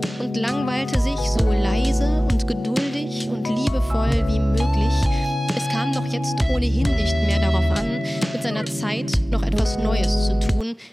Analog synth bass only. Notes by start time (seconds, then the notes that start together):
0.96 G#1
1.40 A1
2.31 B1
3.68 B1
4.14 C#2
5.03 C#2
6.42 C#2
6.87 D#2
7.78 G1
9.15 G1
9.59 G#1
10.50 G#1